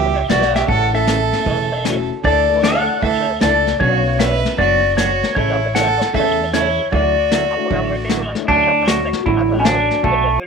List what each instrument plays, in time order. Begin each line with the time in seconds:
Already playing: upright bass C#2, hollow-body jazz guitar E3 G3 B3 F#4, fiddle G4, electric slide guitar E5
0.29 upright bass B1, hollow-body jazz guitar E3 G3 B3 F#4, fiddle F#4, electric slide guitar D5, snare, hi-hat pedal
0.43 snare
0.55 fiddle G4, electric slide guitar E5, snare
0.67 upright bass A1, hollow-body jazz guitar C#3 E3 A3 C#4 A4, fiddle A4, electric slide guitar F#5, brush sweep, kick
0.93 upright piano A3 C#4 E4 A4, fiddle A4, electric slide guitar E5
1.07 hollow-body jazz guitar C#3 E3 A3 C#4 A4, snare, hi-hat pedal
1.33 snare
1.45 upright bass E1, hollow-body jazz guitar C#3 E3 A3 C#4 A4, brush sweep, kick
1.85 hollow-body jazz guitar C#3 E3 A3 C#4 A4, upright piano A3 C#4 E4 F#4, snare, hi-hat pedal
2.23 upright bass D2, hollow-body jazz guitar D3 A3 D4 E4 A4, fiddle A4, electric slide guitar D5, brush sweep, kick
2.50 upright piano A3 D4 E4 A4
2.63 hollow-body jazz guitar D3 A3 D4 E4 A4, fiddle A4, electric slide guitar F#5, snare, hi-hat pedal
3.02 upright bass D2, hollow-body jazz guitar D3 A3 D4 E4 A4, fiddle A4, electric slide guitar E5, brush sweep, kick
3.40 upright bass C#2, hollow-body jazz guitar D3 A3 D4 E4 A4, upright piano A3 D4 E4 A4, fiddle A4, electric slide guitar D5, snare, hi-hat pedal
3.67 snare
3.79 upright bass B1, hollow-body jazz guitar B2 F#3 B3 D4 F#4 C#5, upright piano B3 C#4 D4 F#4, fiddle F#4, electric slide guitar C#5, brush sweep, kick
4.19 hollow-body jazz guitar B2 F#3 B3 D4 F#4 C#5, fiddle B4, electric slide guitar E5, snare, hi-hat pedal
4.45 snare
4.58 upright bass F#1, hollow-body jazz guitar B2 F#3 B3 D4 F#4 C#5, fiddle F#4, electric slide guitar D5, brush sweep, kick
4.97 hollow-body jazz guitar B2 F#3 B3 D4 F#4 C#5, fiddle F#4, electric slide guitar C#5, snare, hi-hat pedal
5.23 snare
5.35 upright bass A1, hollow-body jazz guitar C#3 E3 A3 C#4 A4, fiddle E4, electric slide guitar C#5, brush sweep, kick
5.75 hollow-body jazz guitar C#3 E3 A3 C#4 A4, fiddle A4, electric slide guitar F#5, snare, hi-hat pedal
6.01 snare
6.14 upright bass E2, hollow-body jazz guitar C#3 E3 A3 C#4 A4, upright piano A3 C#4 E4 A4, fiddle A4, electric slide guitar E5, brush sweep, kick
6.53 hollow-body jazz guitar C#3 E3 A3 C#4 A4, fiddle E4, electric slide guitar C#5, snare, hi-hat pedal
6.92 upright bass D2, hollow-body jazz guitar D3 F#3 A3 E4 F#4, fiddle F#4, electric slide guitar D5, brush sweep, kick
7.31 hollow-body jazz guitar D3 F#3 A3 E4 F#4, snare, hi-hat pedal
7.57 upright piano A3 D4 E4 F#4
7.70 upright bass A1, hollow-body jazz guitar D3 F#3 A3 E4 F#4, brush sweep, kick
8.09 hollow-body jazz guitar D3 F#3 A3 E4 F#4, snare, hi-hat pedal
8.35 upright piano A3 D4 E4 C#5, snare
8.48 upright bass D2, hollow-body jazz guitar D3 F#3 A3 C#4 F#4, electric slide guitar D4, brush sweep, kick
8.87 hollow-body jazz guitar D3 F#3 A3 C#4 F#4, electric slide guitar F#4, snare, hi-hat pedal
9.13 snare
9.26 upright bass A1, hollow-body jazz guitar D3 F#3 A3 C#4 F#4, electric slide guitar E4, brush sweep, kick
9.51 upright piano F#3 A3 D4 F#4 C#5
9.60 electric slide guitar C#4
9.64 hollow-body jazz guitar D3 F#3 A3 C#4 F#4, electric slide guitar D4, snare, hi-hat pedal
9.91 snare
10.03 upright bass B1, hollow-body jazz guitar B2 F#3 A3 D#4 F#4, electric slide guitar A3, brush sweep, kick